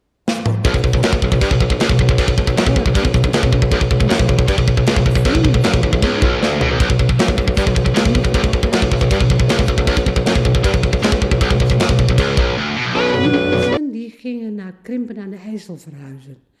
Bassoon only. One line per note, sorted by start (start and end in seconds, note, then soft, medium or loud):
0.65 0.73 B1 medium
0.74 0.83 B1 medium
0.84 0.92 B1 medium
0.93 1.02 B1 medium
1.03 1.12 F#2 medium
1.13 1.22 B1 medium
1.22 1.31 B1 medium
1.32 1.40 B1 medium
1.41 1.50 G2 loud
1.51 1.60 B1 medium
1.60 1.69 B1 medium
1.70 1.78 B1 medium
1.78 1.88 C#2 medium
1.90 1.98 B1 medium
1.99 2.08 B1 medium
2.09 2.18 B1 medium
2.18 2.27 B1 medium
2.28 2.37 B1 medium
2.37 2.46 B1 medium
2.47 2.56 B1 medium
2.57 2.66 F#2 medium
2.66 2.75 B1 medium
2.76 2.85 B1 medium
2.86 2.95 B1 medium
2.95 3.04 G2 loud
3.04 3.13 B1 medium
3.14 3.23 B1 medium
3.24 3.33 B1 medium
3.33 3.42 C#2 medium
3.43 3.52 B1 medium
3.52 3.61 B1 medium
3.62 3.71 B1 medium
3.71 3.80 B1 loud
3.81 3.90 B1 medium
3.91 4.00 B1 medium
4.01 4.08 B1 medium
4.09 4.19 F#2 medium
4.20 4.28 B1 medium
4.29 4.38 B1 medium
4.38 4.48 B1 medium
4.48 4.57 G2 loud
4.58 4.67 B1 medium
4.67 4.76 B1 medium
4.77 4.86 B1 medium
4.87 4.96 C#2 medium
4.96 5.05 B1 medium
5.06 5.15 B1 medium
5.16 5.25 B1 medium
5.25 5.34 B1 medium
5.35 5.44 B1 medium
5.44 5.54 B1 medium
5.54 5.62 B1 medium
5.63 5.72 F#2 medium
5.74 5.82 B1 medium
5.83 5.92 B1 medium
5.93 6.02 B1 medium
6.02 6.20 C#2 medium
6.22 6.40 B1 medium
6.41 6.59 D2 medium
6.60 6.69 B1 medium
6.70 6.79 B1 medium
6.80 6.89 B1 medium
6.90 6.99 B1 medium
6.99 7.08 B1 medium
7.18 7.27 F#2 medium
7.28 7.37 B1 medium
7.37 7.46 B1 medium
7.47 7.56 B1 medium
7.57 7.66 G2 loud
7.67 7.75 B1 medium
7.76 7.85 B1 medium
7.86 7.94 B1 medium
7.95 8.04 C#2 medium
8.05 8.14 B1 medium
8.15 8.23 B1 medium
8.24 8.33 B1 medium
8.34 8.43 B1 medium
8.43 8.52 B1 medium
8.53 8.62 B1 medium
8.63 8.71 B1 medium
8.71 8.81 F#2 medium
8.82 8.91 B1 medium
8.92 9.00 B1 medium
9.01 9.10 B1 medium
9.11 9.19 G2 loud
9.21 9.29 B1 medium
9.30 9.39 B1 medium
9.39 9.47 B1 medium
9.47 9.57 C#2 medium
9.59 9.67 B1 medium
9.68 9.77 B1 medium
9.78 9.87 B1 medium
9.87 9.96 B1 medium
9.97 10.06 B1 medium
10.07 10.15 B1 medium
10.16 10.24 B1 medium
10.25 10.34 F#2 medium
10.35 10.44 B1 medium
10.45 10.54 B1 medium
10.54 10.63 B1 medium
10.64 10.73 G2 loud
10.74 10.83 B1 medium
10.84 10.92 B1 medium
10.93 11.02 B1 medium
11.03 11.11 C#2 medium
11.12 11.21 B1 medium
11.22 11.31 B1 medium
11.31 11.40 B1 medium
11.41 11.50 B1 medium
11.50 11.59 B1 medium
11.60 11.69 B1 medium
11.70 11.78 B1 medium
11.79 11.88 F#2 medium
11.89 11.98 B1 medium
11.99 12.08 B1 medium
12.09 12.17 B1 medium
12.18 12.36 C#2 loud
12.37 12.55 B1 medium
12.95 13.09 B1 medium
13.13 13.27 B1 medium
13.33 13.47 B1 medium
13.52 13.66 B1 loud
13.71 13.77 B1 loud